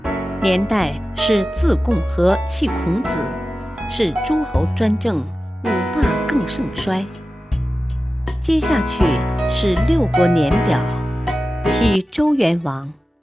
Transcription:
0.04 F#1 F#2 F#3 C#4 E4 A4 C#5 E5
0.42 A4 C#5 E5
0.80 F#1
1.18 A4 D#5
1.56 C#2
1.91 C#5
2.29 C#5 E5 A5
2.67 F#3 C#4 E4 A4
3.04 F#1 F#2 F#3 B3 E4 B4 E5
3.78 F#1 G#5
4.16 B4 F#5
4.54 F#2
5.65 F#3 B3 E4 B4
6.02 G#1 G#2 G#3 B3 E4 B4, kick, closed hi-hat
6.41 closed hi-hat
6.77 G#1, cross-stick, closed hi-hat
7.15 closed hi-hat
7.52 B1, kick, closed hi-hat
7.90 closed hi-hat
8.27 cross-stick, closed hi-hat
8.62 G#3 B3 E4 B4, closed hi-hat
9.00 B1 B2 F#3 B3 E4 A4 C#5, kick, closed hi-hat
9.39 D#5, closed hi-hat
9.76 B1 E5, cross-stick, closed hi-hat
10.14 D#5 F#5, closed hi-hat
10.51 B1 B2 F#3 B3 D#4 G#4, kick, closed hi-hat
10.89 closed hi-hat
11.27 D#5 F#5, cross-stick, closed hi-hat
11.64 F#3 B3 D#4 G#4, snare
11.84 floor tom

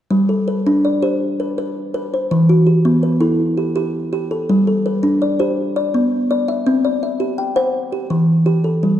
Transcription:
0.10 G3
0.29 A4
0.48 B4
0.66 D4
0.85 D5
1.02 G4 C5
1.40 B4
1.58 B4
1.94 B4
2.14 C5
2.31 E3
2.49 F#4
2.67 G4
2.85 B3
3.03 B4
3.21 E4 A4
3.57 G4
3.76 G4
4.13 G4
4.31 A4
4.49 G3
4.67 A4
4.86 B4
5.03 D4
5.22 D5
5.39 G4 C5
5.76 D5
5.94 B3
6.31 D5
6.48 E5
6.67 C4
6.85 D5
7.03 E5
7.20 G4
7.38 G5
7.56 C5 F#5
7.92 G4
8.10 E3
8.46 G4
8.64 A4
8.83 G3

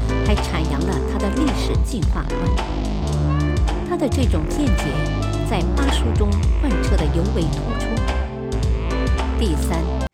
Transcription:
Already playing: C3 A3 C4 G4 A4 E5 A5
0.00 A1
0.09 C4 E4 G4 B4 D5, cross-stick, closed hi-hat
0.26 C2, kick, closed hi-hat
0.37 clap, closed hi-hat
0.54 C2
0.65 closed hi-hat
0.81 closed hi-hat
0.92 C2, closed hi-hat
1.20 C5, closed hi-hat
1.35 A1 C4 E4 G4 B4 C5, closed hi-hat
1.48 clap, closed hi-hat
1.75 kick
1.92 closed hi-hat
2.02 E1 D3 G#3 D4 F4, kick, closed hi-hat
2.29 D4 F4 G#4 B4, cross-stick, closed hi-hat
2.46 F4 B4, kick
2.58 G#1, clap, closed hi-hat
2.74 G#1
2.85 closed hi-hat
2.95 G#5
3.02 D2
3.07 closed hi-hat
3.13 closed hi-hat
3.30 D5
3.40 closed hi-hat
3.57 G#1, kick, closed hi-hat
3.68 clap, closed hi-hat
4.12 E2, closed hi-hat
4.23 kick, closed hi-hat
4.39 E1
4.51 cross-stick, closed hi-hat
4.67 G#1 D5, kick, closed hi-hat
4.78 D5, clap, closed hi-hat
4.94 G#1 D5
5.06 D5, closed hi-hat
5.22 E5, closed hi-hat
5.33 G#1 E5, closed hi-hat
5.60 B1, closed hi-hat
5.76 D4 F4 G#4 B4, closed hi-hat
5.82 closed hi-hat
5.88 clap
6.04 E2
6.16 kick
6.32 closed hi-hat
6.43 A1 C3 A3 C4 G4, kick, closed hi-hat
6.70 C4 E4 G4 B4 C5, cross-stick, closed hi-hat
6.87 C5, kick, closed hi-hat
6.98 C2, clap, closed hi-hat
7.04 G4
7.15 C2 A5
7.25 closed hi-hat
7.42 G1, closed hi-hat
7.53 closed hi-hat
7.69 D5
7.80 closed hi-hat
7.96 C2 C5, kick, closed hi-hat
8.08 clap, closed hi-hat
8.52 A1, closed hi-hat
8.63 A4, kick, closed hi-hat
8.79 A1
8.90 C4 E4 G4 B4 D5, cross-stick, closed hi-hat
9.07 C2, kick, closed hi-hat
9.18 clap, closed hi-hat
9.35 C2
9.46 closed hi-hat
9.62 closed hi-hat
9.73 C2, closed hi-hat
10.01 C5, closed hi-hat

